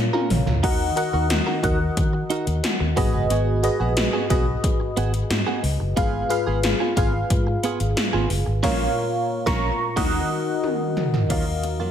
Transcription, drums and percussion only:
0.14 high tom
0.30 mid tom, open hi-hat
0.47 floor tom
0.64 kick, crash
0.97 closed hi-hat
1.30 snare, closed hi-hat
1.64 kick, closed hi-hat
1.97 kick, closed hi-hat
2.30 closed hi-hat
2.47 closed hi-hat
2.64 snare, closed hi-hat
2.97 kick, open hi-hat
3.30 closed hi-hat
3.64 closed hi-hat
3.97 snare, closed hi-hat
4.30 kick, closed hi-hat
4.64 kick, closed hi-hat
4.97 closed hi-hat
5.14 closed hi-hat
5.31 snare, closed hi-hat
5.64 open hi-hat
5.97 kick, closed hi-hat
6.30 closed hi-hat
6.63 snare, closed hi-hat
6.97 kick, closed hi-hat
7.30 kick, closed hi-hat
7.63 closed hi-hat
7.80 closed hi-hat
7.97 snare, closed hi-hat
8.30 open hi-hat
8.64 kick, snare, crash
9.47 kick, snare
9.97 kick, snare, crash
10.64 high tom
10.97 mid tom
11.14 floor tom
11.30 kick, closed hi-hat, crash
11.63 closed hi-hat

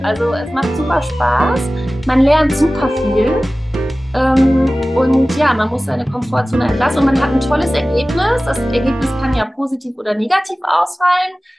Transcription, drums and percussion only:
0.16 ride
0.62 snare, hi-hat pedal, ride
1.09 ride
1.56 snare, hi-hat pedal, ride
1.87 snare
2.03 ride
2.49 snare, hi-hat pedal, ride
2.97 ride
3.43 snare, hi-hat pedal, ride
3.74 ride
3.90 ride
4.36 snare, hi-hat pedal, ride
4.67 ride
4.83 ride
5.13 ride
5.29 snare, hi-hat pedal, ride
5.91 high tom
6.07 high tom
6.22 hi-hat pedal, mid tom
6.37 mid tom
6.53 floor tom
6.69 kick, crash
6.99 snare
7.15 snare, hi-hat pedal, ride
7.62 ride
8.09 snare, hi-hat pedal, ride
8.39 ride
8.55 ride
9.02 snare, hi-hat pedal, ride
9.33 kick, ride

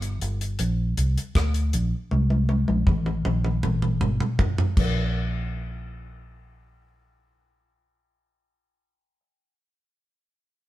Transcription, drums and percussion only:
0.02 closed hi-hat
0.21 closed hi-hat
0.41 closed hi-hat
0.59 closed hi-hat
0.97 closed hi-hat
1.18 closed hi-hat
1.35 kick, cross-stick, closed hi-hat
1.54 closed hi-hat
1.73 closed hi-hat
2.11 high tom
2.30 high tom
2.49 high tom
2.68 high tom
2.87 kick, mid tom
3.06 mid tom
3.25 mid tom
3.45 mid tom
3.63 mid tom
3.82 mid tom
4.01 mid tom
4.20 mid tom
4.39 kick, floor tom
4.58 floor tom
4.77 kick, crash

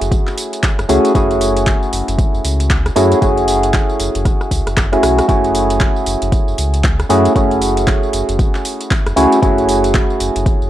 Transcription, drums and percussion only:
0.01 closed hi-hat, tambourine
0.12 kick, closed hi-hat, tambourine
0.27 clap, tambourine
0.38 open hi-hat, tambourine
0.53 closed hi-hat, tambourine
0.63 kick, clap, closed hi-hat, tambourine
0.79 cross-stick, closed hi-hat, tambourine
0.89 open hi-hat, tambourine
1.05 closed hi-hat, tambourine
1.15 kick, closed hi-hat, tambourine
1.31 closed hi-hat, tambourine
1.41 open hi-hat, tambourine
1.57 closed hi-hat, tambourine
1.67 kick, clap, closed hi-hat, tambourine
1.83 tambourine
1.93 open hi-hat, tambourine
2.08 closed hi-hat, tambourine
2.19 kick, closed hi-hat, tambourine
2.34 tambourine
2.45 open hi-hat, tambourine
2.60 closed hi-hat, tambourine
2.70 kick, clap, closed hi-hat, tambourine
2.86 cross-stick, closed hi-hat, tambourine
2.96 open hi-hat, tambourine
3.12 closed hi-hat, tambourine
3.22 kick, closed hi-hat, tambourine
3.37 closed hi-hat, tambourine
3.48 open hi-hat, tambourine
3.63 closed hi-hat, tambourine
3.74 kick, clap, closed hi-hat, tambourine
3.89 tambourine
4.00 open hi-hat, tambourine
4.15 closed hi-hat, tambourine
4.25 kick, cross-stick, closed hi-hat, tambourine
4.41 cross-stick, tambourine
4.51 kick, open hi-hat, tambourine
4.67 cross-stick, closed hi-hat, tambourine
4.77 kick, cross-stick, clap, closed hi-hat, tambourine
4.93 cross-stick, closed hi-hat, tambourine
5.03 cross-stick, open hi-hat, tambourine
5.19 cross-stick, closed hi-hat, tambourine
5.29 kick, closed hi-hat, tambourine
5.44 closed hi-hat, tambourine
5.55 open hi-hat, tambourine
5.70 closed hi-hat, tambourine
5.80 kick, clap, closed hi-hat, tambourine
5.96 tambourine
6.06 open hi-hat, tambourine
6.22 closed hi-hat, tambourine
6.32 kick, closed hi-hat, tambourine
6.48 tambourine
6.58 open hi-hat, tambourine
6.74 closed hi-hat, tambourine
6.84 kick, clap, closed hi-hat, tambourine
7.00 cross-stick, closed hi-hat, tambourine
7.10 open hi-hat, tambourine
7.25 closed hi-hat, tambourine
7.36 kick, closed hi-hat, tambourine
7.51 closed hi-hat, tambourine
7.62 open hi-hat, tambourine
7.77 closed hi-hat, tambourine
7.87 kick, clap, closed hi-hat, tambourine
8.03 tambourine
8.13 open hi-hat, tambourine
8.29 closed hi-hat, tambourine
8.39 kick, closed hi-hat, tambourine
8.55 clap, tambourine
8.65 open hi-hat, tambourine
8.81 closed hi-hat, tambourine
8.91 kick, clap, closed hi-hat, tambourine
9.06 cross-stick, closed hi-hat, tambourine
9.17 open hi-hat, tambourine
9.32 closed hi-hat, tambourine
9.43 kick, closed hi-hat, tambourine
9.58 closed hi-hat, tambourine
9.69 open hi-hat, tambourine
9.84 closed hi-hat, tambourine
9.94 kick, clap, closed hi-hat, tambourine
10.10 tambourine
10.20 open hi-hat, tambourine
10.36 closed hi-hat, tambourine
10.46 kick, closed hi-hat, tambourine
10.62 tambourine

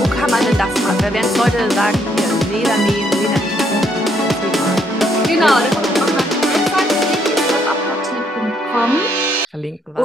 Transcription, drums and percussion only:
0.05 kick, snare, closed hi-hat
0.17 closed hi-hat
0.29 snare, closed hi-hat, open hi-hat
0.41 snare, closed hi-hat
0.52 kick, snare, closed hi-hat
0.76 snare, closed hi-hat, open hi-hat
0.87 snare
0.99 kick, snare, closed hi-hat
1.23 closed hi-hat, open hi-hat
1.35 snare, open hi-hat
1.46 kick, snare, closed hi-hat
1.70 snare, open hi-hat
1.94 kick, snare
2.18 snare, closed hi-hat, open hi-hat
2.41 kick, snare, closed hi-hat
2.65 snare, closed hi-hat, open hi-hat
2.88 kick, snare, closed hi-hat
3.01 closed hi-hat
3.12 snare, closed hi-hat, open hi-hat
3.36 kick, snare, closed hi-hat
3.48 snare
3.59 snare, closed hi-hat, open hi-hat
3.83 kick, snare, closed hi-hat
3.95 closed hi-hat
4.07 snare, closed hi-hat, open hi-hat
4.19 closed hi-hat
4.30 kick, snare, closed hi-hat
4.54 snare, closed hi-hat, open hi-hat
4.66 snare
4.77 kick, snare, closed hi-hat
5.01 snare, closed hi-hat, open hi-hat
5.13 snare
5.25 kick, snare, closed hi-hat
5.48 snare, open hi-hat
5.72 kick, snare, closed hi-hat
5.84 snare
5.95 snare, closed hi-hat, open hi-hat
6.08 snare
6.19 kick, snare, closed hi-hat
6.31 snare
6.43 snare, closed hi-hat, open hi-hat
6.55 snare
6.66 kick, snare, closed hi-hat
6.78 snare, closed hi-hat
6.90 snare, closed hi-hat, open hi-hat
6.96 snare, closed hi-hat
7.02 snare, closed hi-hat
7.07 snare, closed hi-hat
7.13 kick, snare
7.26 snare
7.37 snare, closed hi-hat, open hi-hat
7.49 snare

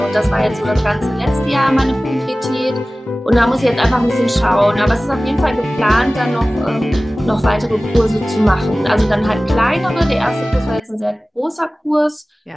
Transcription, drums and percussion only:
0.12 snare, closed hi-hat
0.24 kick, closed hi-hat
0.39 closed hi-hat
0.50 open hi-hat
0.65 closed hi-hat
0.75 kick, snare, tambourine
0.91 closed hi-hat
1.01 open hi-hat
1.16 closed hi-hat
1.27 kick, closed hi-hat
1.41 closed hi-hat
1.52 open hi-hat
1.67 closed hi-hat
1.78 kick, snare, tambourine
1.94 closed hi-hat
2.05 open hi-hat
2.18 snare, closed hi-hat
3.32 kick, crash
3.47 closed hi-hat
3.58 open hi-hat
3.72 closed hi-hat
3.84 kick, snare, tambourine
3.99 closed hi-hat
4.11 open hi-hat
4.25 snare, closed hi-hat
4.36 kick, closed hi-hat
4.51 closed hi-hat
4.61 open hi-hat
4.77 closed hi-hat
4.87 kick, snare, tambourine
5.02 closed hi-hat
5.12 open hi-hat
5.27 closed hi-hat
5.38 kick, closed hi-hat
5.53 closed hi-hat
5.64 open hi-hat
5.78 closed hi-hat
5.90 kick, snare, tambourine
6.04 closed hi-hat
6.16 open hi-hat
6.29 snare, closed hi-hat
6.41 kick, closed hi-hat
6.56 closed hi-hat
6.67 open hi-hat
6.82 closed hi-hat
6.92 kick, snare, tambourine
7.07 closed hi-hat
7.18 open hi-hat
7.32 closed hi-hat
7.44 kick, closed hi-hat
7.59 closed hi-hat
7.69 open hi-hat
7.83 closed hi-hat
7.94 kick, snare, tambourine
8.09 closed hi-hat
8.22 open hi-hat
8.35 snare, closed hi-hat
8.46 kick, closed hi-hat
8.62 closed hi-hat
8.72 open hi-hat
8.87 closed hi-hat
8.98 kick, snare, tambourine
9.12 closed hi-hat
9.23 open hi-hat
9.38 closed hi-hat
9.49 kick, closed hi-hat
9.64 closed hi-hat
9.75 open hi-hat
9.89 closed hi-hat
10.00 kick, snare, tambourine
10.15 closed hi-hat
10.28 open hi-hat
10.40 snare, closed hi-hat
10.52 kick, closed hi-hat
10.68 closed hi-hat

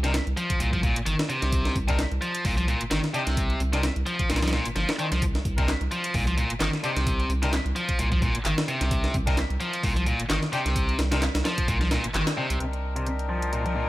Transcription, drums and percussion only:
0.04 snare, closed hi-hat
0.14 snare, closed hi-hat
0.27 closed hi-hat
0.37 closed hi-hat
0.50 kick, closed hi-hat
0.60 closed hi-hat
0.73 kick, closed hi-hat
0.83 kick, closed hi-hat
0.96 closed hi-hat
1.06 closed hi-hat
1.19 snare, closed hi-hat
1.30 closed hi-hat
1.42 snare, closed hi-hat
1.52 kick, closed hi-hat
1.65 snare, closed hi-hat
1.76 kick, closed hi-hat
1.88 kick, closed hi-hat
1.99 snare, closed hi-hat
2.12 closed hi-hat
2.22 closed hi-hat
2.35 closed hi-hat
2.45 kick, closed hi-hat, open hi-hat
2.58 closed hi-hat
2.68 closed hi-hat
2.81 closed hi-hat
2.91 snare, closed hi-hat
3.04 snare, closed hi-hat
3.14 closed hi-hat
3.27 snare, closed hi-hat
3.37 kick, closed hi-hat
3.50 closed hi-hat
3.60 closed hi-hat
3.73 snare, closed hi-hat
3.83 snare, closed hi-hat
3.96 closed hi-hat
4.07 closed hi-hat
4.19 kick, closed hi-hat
4.30 snare, closed hi-hat
4.36 snare, closed hi-hat
4.42 snare, closed hi-hat
4.48 snare, closed hi-hat
4.53 snare
4.66 closed hi-hat
4.76 snare, closed hi-hat
4.89 snare, closed hi-hat
4.99 closed hi-hat
5.12 snare, closed hi-hat
5.22 kick, closed hi-hat
5.35 snare, closed hi-hat
5.45 kick, closed hi-hat
5.58 kick, closed hi-hat
5.68 snare, clap, closed hi-hat
5.81 closed hi-hat
5.92 closed hi-hat
6.04 closed hi-hat
6.14 kick, closed hi-hat, open hi-hat
6.27 closed hi-hat
6.38 closed hi-hat
6.50 closed hi-hat
6.60 snare, clap, closed hi-hat
6.73 snare, closed hi-hat
6.84 closed hi-hat
6.97 snare, closed hi-hat
7.07 kick, closed hi-hat
7.20 closed hi-hat
7.30 closed hi-hat
7.43 snare, closed hi-hat
7.53 snare, clap, closed hi-hat
7.66 closed hi-hat
7.76 closed hi-hat
7.89 kick, closed hi-hat
7.99 closed hi-hat
8.12 kick, closed hi-hat
8.22 kick, closed hi-hat
8.35 closed hi-hat
8.45 clap, closed hi-hat
8.58 snare, closed hi-hat
8.68 closed hi-hat
8.81 snare, closed hi-hat
8.91 kick, closed hi-hat
9.04 snare, closed hi-hat
9.14 kick, closed hi-hat
9.27 kick, closed hi-hat
9.37 snare, clap, closed hi-hat
9.50 closed hi-hat
9.60 closed hi-hat
9.73 closed hi-hat
9.83 kick, closed hi-hat, open hi-hat
9.96 closed hi-hat
10.06 closed hi-hat
10.20 closed hi-hat
10.30 snare, clap, closed hi-hat
10.43 snare, closed hi-hat
10.53 closed hi-hat
10.66 snare, closed hi-hat
10.76 kick, closed hi-hat
10.89 closed hi-hat
10.99 snare, closed hi-hat
11.12 snare, closed hi-hat
11.22 snare, clap, closed hi-hat
11.35 snare, closed hi-hat
11.45 snare, closed hi-hat
11.58 kick, closed hi-hat
11.68 kick, closed hi-hat
11.81 snare, closed hi-hat
11.91 snare, closed hi-hat
12.04 closed hi-hat
12.14 clap, closed hi-hat
12.27 snare, closed hi-hat
12.50 closed hi-hat
12.60 closed hi-hat
12.73 closed hi-hat
12.96 closed hi-hat
13.06 closed hi-hat
13.19 closed hi-hat
13.42 closed hi-hat
13.53 closed hi-hat
13.66 closed hi-hat

